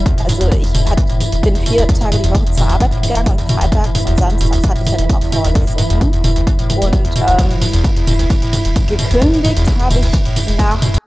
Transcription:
<<
  \new Staff \with { instrumentName = "Synth drone" } { \time 4/4 \key a \dorian \tempo 4 = 131 <e e'>1~ | <e e'>1~ | <e e'>1~ | <e e'>1~ |
<e e'>1~ | <e e'>1 | }
  \new Staff \with { instrumentName = "Acid bass" } { \clef bass \time 4/4 \key a \dorian e,16 a,16 g,16 e,16 e16 e,16 b,16 d,16 e16 a,16 d,16 e,,16 r16 e,16 b,16 d,16 | e,16 a,16 g,16 e,16 e16 e,16 b,16 d,16 e16 a,16 d,16 e,,16 r16 e,16 b,16 d,16 | e,16 a,16 g,16 e,16 e16 e,16 b,16 d,16 e16 a,16 d,16 e,,16 r16 e,16 b,16 d,16 | e,16 a,16 g,16 e,16 e16 e,16 b,16 d,16 e16 a,16 d,16 e,,16 r16 e,16 b,16 d,16 |
e,16 a,16 g,16 e,16 e16 e,16 b,16 d,16 e16 a,16 d,16 e,,16 r16 e,16 b,16 d,16 | e,16 a,16 g,16 e,16 e16 e,16 b,16 d,16 e16 a,16 d,16 e,,16 r16 e,16 b,16 d,16 | }
  \new Staff \with { instrumentName = "Sub bass" } { \clef bass \time 4/4 \key a \dorian r16 e,,16 r16 e,,16 r8 e,,16 e,,16 r16 e,,16 r16 e,,16 r16 e,,16 r16 e,,16 | r16 e,,16 r16 e,,16 r8 e,,16 e,,16 r16 e,,16 r16 e,,16 r16 e,,16 r16 e,,16 | r16 e,,16 r16 e,,16 r8 e,,16 e,,16 r16 e,,16 r16 e,,16 r16 e,,16 r16 e,,16 | r16 e,,16 r16 e,,16 r8 e,,16 e,,16 r16 e,,16 r16 e,,16 r16 e,,16 r16 e,,16 |
r16 e,,16 r16 e,,16 r8 e,,16 e,,16 r16 e,,16 r16 e,,16 r16 e,,16 r16 e,,16 | r16 e,,16 r16 e,,16 r8 e,,16 e,,16 r16 e,,16 r16 e,,16 r16 e,,16 r16 e,,16 | }
  \new DrumStaff \with { instrumentName = "Drums" } \drummode { \time 4/4 <hh bd tamb toml>16 <hh tamb>16 <hho tamb toml>16 <hh tamb>16 <hh bd tamb toml>16 <hh tamb>16 <hho tamb toml>16 <hh tamb>16 <hh bd tamb toml>16 <hh tamb>16 <hho tamb toml>16 <hh tamb>16 <hh bd tamb toml>16 <hh tamb>16 <hho tamb toml>16 <hh tamb>16 | <hh bd tamb toml>16 <hh tamb>16 <hho tamb toml>16 <hh tamb>16 <hh bd tamb toml>16 <hh tamb>16 <hho tamb toml>16 <hh tamb>16 <hh bd tamb toml>16 <hh tamb>16 <hho tamb toml>16 <hh tamb>16 <hh bd tamb toml>16 <hh tamb>16 <hho tamb toml>16 <hh tamb>16 | <hh bd tamb toml>16 <hh tamb>16 <hho tamb toml>16 <hh tamb>16 <hh bd tamb toml>16 <hh tamb>16 <hho tamb toml>16 <hh tamb>16 <hh bd tamb toml>16 <hh tamb>16 <hho tamb toml>16 <hh tamb>16 <hh bd tamb toml>16 <hh tamb>16 <hho tamb toml>16 <hh tamb>16 | <hh bd tamb toml>16 <hh tamb>16 <hho tamb toml>16 <hh tamb>16 <hh bd tamb toml>16 <hh tamb>16 <hho tamb toml>16 <hh tamb>16 <hh bd tamb toml>16 <hh tamb>16 <hho tamb toml>16 <hh tamb>16 <hh bd tamb toml>16 <hh tamb>16 <hho tamb toml>16 <hh tamb>16 |
<hh bd cymr tamb toml>16 <hh tamb>16 <hho tamb toml>16 <hh tamb>16 <hh bd cymr tamb toml>16 <hh tamb>16 <hho tamb toml>16 <hh tamb>16 <hh bd cymr tamb toml>16 <hh tamb>16 <hho tamb toml>16 <hh tamb>16 <hh bd cymr tamb toml>16 <hh tamb>16 <hho tamb toml>16 <hh tamb>16 | <hh bd cymr tamb toml>16 <hh tamb>16 <hho tamb toml>16 <hh tamb>16 <hh bd cymr tamb toml>16 <hh tamb>16 <hho tamb toml>16 <hh tamb>16 <hh bd cymr tamb toml>16 <hh tamb>16 <hho tamb toml>16 <hh tamb>16 <hh bd cymr tamb toml>16 <hh tamb>16 <hho tamb toml>16 <hh tamb>16 | }
>>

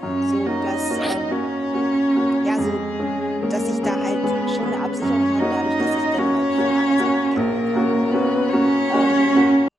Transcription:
<<
  \new Staff \with { instrumentName = "Violin" } { \time 6/8 \key fis \major \tempo 4. = 49 cis''8 dis''4 cis''4. | gis'4 ais'8 b'4. | cis''8 dis''4 cis''4. | ais'4 b'8 cis''4. | }
  \new Staff \with { instrumentName = "Cello" } { \time 6/8 \key fis \major cis'8 dis'4 cis'4. | gis4 ais8 b4. | cis'8 dis'4 cis'4. | ais4 b8 cis'4. | }
  \new Staff \with { instrumentName = "Grand piano" } { \time 6/8 \key fis \major fis,8 <ais cis' fis'>8 <ais cis' fis'>8 <ais cis' fis'>8 <ais cis' fis'>8 <ais cis' fis'>8 | eis,8 <gis cis' gis'>8 <gis cis' gis'>8 <gis cis' gis'>8 <gis cis' gis'>8 <gis cis' gis'>8 | fis,8 <ais cis' fis'>8 <ais cis' fis'>8 <ais cis' fis'>8 <ais cis' fis'>8 <ais cis' fis'>8 | ais,,8 <ais cis' fis'>8 <ais cis' fis'>8 <ais cis' fis'>8 <ais cis' fis'>8 <ais cis' fis'>8 | }
>>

